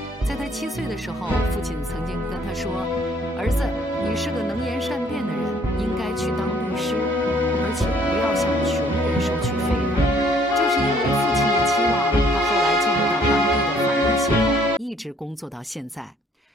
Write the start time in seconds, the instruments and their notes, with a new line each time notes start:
Already playing: double bass section G1, cello section G2, viola section G3 D4, french horn section B3 D4, violin section G4 B4 D5
0.21 double bass section B1, cello section B2, french horn section A3 F#4, viola section A3 D#4, violin section F#4 B4 D#5, taiko
0.49 viola section A3 D#4, violin section F#4 B4
0.75 double bass section B1, cello section B2, viola section A3 D#4, violin section F#4 B4
1.03 viola section A3 D#4, violin section F#4 B4
1.27 double bass section E2, cello section G#3, string section B3 E4 B4 E5, violin section B3, trumpet B3, french horn section G#4, taiko, sub drop
1.32 viola section E3 B3
1.60 viola section E3 B3
1.84 double bass section E2, viola section E3 B3
2.13 viola section E3 B3
2.37 double bass section E2, viola section E3 B3, cello section B3, violin section E4, trumpet E4, french horn section B4
2.67 viola section E3 B3
2.92 double bass section E2, viola section E3 B3
3.21 viola section E3 B3
3.45 double bass section E2, viola section E3 B3, cello section C#4, violin section E4, trumpet E4, french horn section C#5, taiko
3.75 viola section E3 B3
3.99 double bass section E2, viola section E3 B3
4.30 viola section E3 B3
4.53 double bass section E2, viola section E3 B3, cello section B3, violin section E4, trumpet E4, french horn section B4
4.83 viola section E3 B3
5.08 double bass section E2, viola section E3 B3, cello section G#3, violin section B3, trumpet B3, french horn section G#4
5.37 viola section E3 B3
5.63 double bass section D#2, cello section F#3, viola section F#3 B3, trumpet B3, violin section B3, string section B3 B4 D#5 F#5, french horn section F#4, taiko
5.91 viola section F#3 B3
6.17 double bass section D#2, viola section F#3 B3
6.46 viola section F#3 B3
6.71 double bass section D#2, viola section F#3 B3, cello section B3, trumpet D#4, violin section D#4, french horn section B4
7.00 viola section F#3 B3
7.26 double bass section D#2, viola section F#3 B3
7.53 viola section F#3 B3
7.79 double bass section D#2, viola section F#3 B3, cello section C#4, trumpet E4, violin section E4, french horn section C#5, taiko
8.07 viola section F#3 B3
8.34 double bass section D#2, viola section F#3 B3
8.61 viola section F#3 B3
8.87 double bass section D#2, viola section F#3 B3, cello section B3, trumpet D#4, violin section D#4, french horn section B4
9.16 viola section F#3 B3, taiko high
9.42 double bass section D#2, cello section F#3, viola section F#3 B3, trumpet B3, violin section B3, french horn section F#4, taiko mid
9.70 viola section F#3 B3, taiko low
9.96 double bass section C#2, viola section G#3 C#4, cello section C#4, string section C#4 F4 G#4 C#5, trumpet F4, violin section F4, french horn section C#5, taiko
10.50 cello section F4, trumpet G#4, violin section G#4, french horn section F5
10.77 double bass section C#2, viola section F3 G#3
10.91 cello section F#4, french horn section F#4, violin section A4, trumpet A4
11.04 double bass section C#2, viola section G#3 C#4, cello section F4, trumpet G#4, violin section G#4, french horn section F5
11.31 double bass section C#2, viola section F3 G#3
11.59 double bass section C#2, viola section C#3 F3
11.86 double bass section C#2, viola section F3 G#3
12.12 double bass section C#2, viola section G#3 C#4, cello section F4, trumpet G#4, violin section G#4, french horn section F5, taiko
12.95 double bass section C#2, viola section F3 G#3
13.21 double bass section C#2, viola section G#3 C#4, cello section F4, trumpet G#4, violin section G#4, french horn section F5
13.48 double bass section C#2, viola section F3 G#3
13.74 double bass section C#2, viola section C#3 F3, cello section C#4, trumpet F4, violin section F4, french horn section C#5
14.02 double bass section C#2, viola section F3 G#3
14.29 double bass section A1, viola section A3 C#4, cello section C#4, trumpet E4, violin section E4, string section E4 A4, french horn section C#5, taiko